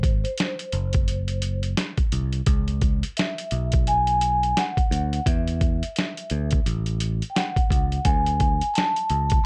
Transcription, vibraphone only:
Already playing: C5
0.24 C5
3.17 E5
3.88 G#5
4.58 F#5
5.27 E5
7.30 G5
7.36 F#5
8.05 G#5
8.74 A5

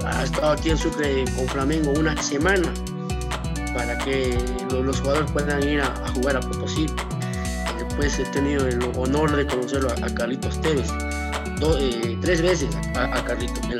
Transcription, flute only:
1.72 D5
3.56 F#5
5.39 D5
7.22 E5
7.91 D5
9.05 D5
10.88 F#5
12.72 E5

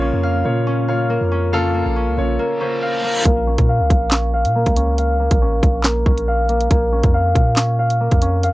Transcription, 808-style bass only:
Already playing: A#1
0.13 F2
0.45 A#2
1.21 F2
1.86 A#1
2.07 C#2
2.18 A#1
3.25 A#1
3.58 A#2
3.80 C#2
3.90 A#1
4.45 A#2
4.66 C#2
5.31 A1
5.63 A#1
6.06 A#1
6.71 A#1
7.04 F2
7.35 A#2
8.12 F2

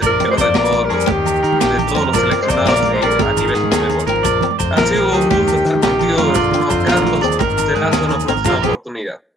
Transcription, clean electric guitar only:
0.02 D5
0.37 C5
0.54 A#4
0.90 G#4
1.07 G4
1.43 A#4
1.60 G4
1.96 A#4
2.13 D5
2.48 C5
2.67 A#4
3.03 D5
3.20 A#4
3.54 G#4
3.71 G#4
4.07 A#4
4.23 D5
4.59 C5
4.77 A#4
5.13 G#4
5.30 G4
5.83 G4
6.17 A#4
6.35 D5
6.69 C5
6.87 A#4
7.22 D5
7.39 A#4
7.75 G#4
7.93 G#4
8.29 A#4
8.46 A#4
8.62 G4

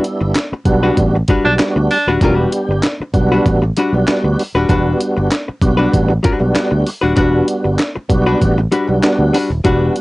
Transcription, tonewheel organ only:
Already playing: G3 B3 D4 E4
0.65 G3 B3 D4 F#4
1.44 F#3 B3 D4 F#4
1.51 G3
2.21 G3 B3 D4 G4
3.13 G3 B3 D4 F#4
3.93 G3 B3 D4 F#4
4.69 G3 B3 D4 F#4
5.62 G3 B3 D4 F#4
6.40 G3 B3 D4 F#4
7.16 F#3 B3 D4 F#4
7.23 G3
8.09 G3 B3 D4 F#4
8.88 G3 B3 D4 F#4
9.64 G3 B3 D4 F#4

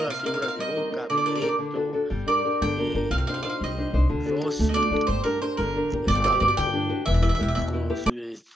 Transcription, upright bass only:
2.11 G1
2.62 G1
2.94 G1
3.11 C2
3.61 C2
3.93 C2
4.10 D2
4.59 D2
4.91 D2
5.08 G1
5.58 G1
5.92 G1
6.07 G1
6.41 G1
6.58 G2
7.07 E1
7.41 E1
7.58 E2
8.06 A1

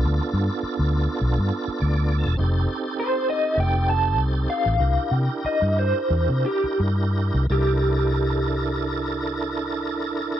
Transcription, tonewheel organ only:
Already playing: B3 D4 F4 A4
1.80 D5
2.18 A5
2.37 C4 D#4 G4 A4
4.77 D4 E4 G4 A#4
7.50 D4 E4 A4 A#4

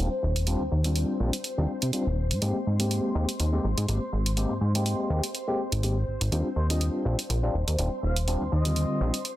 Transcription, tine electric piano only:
0.47 G3 C4 D4 F4
0.85 G3 C4 D4 F4
1.20 G3 C4 D4 F4
1.58 G3 C4 D4 F4
1.93 G3 C4 D4 F4
2.42 G#3 A#3 C4 G4
2.79 G#3 A#3 C4 G4
3.15 G#3 A#3 C4 G4
3.53 G#3 A#3 C4 G4
3.88 G#3 A#3 C4 G4
4.37 G#3 A#3 C4 G4
4.75 G#3 A#3 C4 G4
5.10 G#3 A#3 C4 G4
5.47 G#3 A#3 C4 G4
5.83 G#3 A#3 C4 G4
6.32 G3 C4 D4 F4
6.70 G3 C4 D4 F4
7.05 G3 C4 D4 F4
7.43 G3 C4 D4 F4
7.78 G3 C4 D4 F4
8.27 G3 C4 D4 F4
8.65 D3 G3 C4 F4
9.01 G3 C4 D4 F4

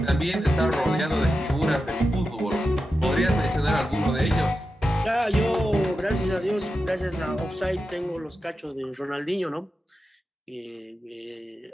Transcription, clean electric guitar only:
0.08 F#3
0.34 G#3
0.46 muted clean electric guitar stroke
0.60 A#3
0.72 muted clean electric guitar stroke
0.86 G#3
0.97 F#3
1.23 F#3
1.49 muted clean electric guitar stroke
1.62 G#3
1.74 muted clean electric guitar stroke
2.00 A#3
2.14 F#3
2.26 muted clean electric guitar stroke
2.40 G#3
2.52 G#3
2.78 muted clean electric guitar stroke
3.03 F#3
3.17 A#3
3.29 G#3
3.55 muted clean electric guitar stroke
3.68 G#3
3.80 muted clean electric guitar stroke
4.05 A#3
4.20 F#3
5.34 F#3
5.60 muted clean electric guitar stroke
5.73 G#3
5.86 muted clean electric guitar stroke
6.10 A#3
6.24 F#3
6.36 muted clean electric guitar stroke
6.50 G#3
6.62 G#3
6.88 muted clean electric guitar stroke
7.13 F#3
7.27 A#3
7.39 F#3
7.64 muted clean electric guitar stroke
7.78 G#3
7.90 muted clean electric guitar stroke
8.16 A#3
8.30 F#3
8.55 G#3
8.67 muted clean electric guitar stroke
8.81 A#3
8.93 muted clean electric guitar stroke
9.06 G#3
9.18 F#3

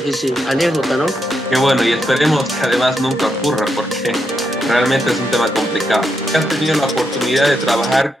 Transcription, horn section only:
0.51 A#3 D4 G4 D5
0.61 A#3 D4 G4 D5
1.55 A#3 D4 G4 D5
1.79 A#3 D4 G4 D5
2.02 A#3 C4 G4 C5
2.50 A#3 D4 G4 D5
4.29 A#3 D4 G4 D5
4.38 A#3 D4 G4 D5
5.33 A#3 D4 G4 D5
5.57 A#3 D4 G4 D5
5.80 A#3 C4 G4 C5
6.28 A#3 D4 G4 D5

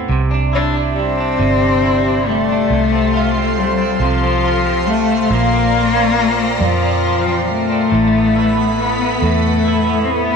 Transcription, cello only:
0.55 D4
0.99 C4
2.28 A3
3.58 G3
4.02 F3
4.87 A3
5.32 A#3
6.64 F3
7.49 A3
8.81 B3
9.23 A3
10.04 C4
10.10 B3

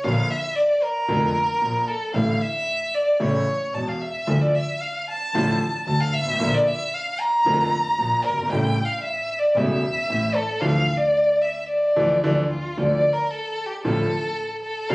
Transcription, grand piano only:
0.04 A#1 A#2 D3 F3 A#3 F4
1.08 F1 F2 D3 F3 A#3 F4
1.62 A#1 A#2
2.14 A1 A2 D3 E3 A3 E4
3.20 A1 A2 C#3 E3 A3 E4
3.74 E1 E2
4.27 D2 D3 F3 A3 F4
5.34 A1 A2 D3 F3 A3 F4
5.87 D2 D3
6.22 G1
6.27 G#1
6.34 A1
6.40 A#1 A#2 D3 F3 A#3 F4
7.46 F1 F2 D3 F3 A#3 F4
7.98 A#1 A#2
8.32 F#1
8.38 G1
8.45 G#1
8.52 A1 A2 C#3 G3 A3 E4
9.57 E1 E2 C#3 G3 A3 E4
10.10 A1 A2
10.61 D3 E3 F3
11.96 D3 E3 F3
12.24 D3 E3 F3
12.77 D2 D3 F3 A3 F4
13.84 A1 A2 D3 F3 A3 F4
14.90 C#2 C#3 E3 A3 E4

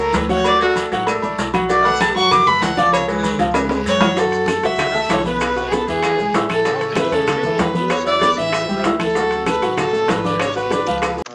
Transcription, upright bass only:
Already playing: C#2
0.13 D2
0.92 A1
1.23 A1
1.38 B1
2.16 F#2
2.62 C#2
3.38 C#2
3.85 F#2
4.63 C#2
5.10 B1
5.87 E2
6.18 B1
6.34 A1
7.11 E2
7.59 E2
8.37 A1
8.69 C#2
8.84 D2
9.62 A1
10.09 G#1
10.87 C#2
11.17 F2

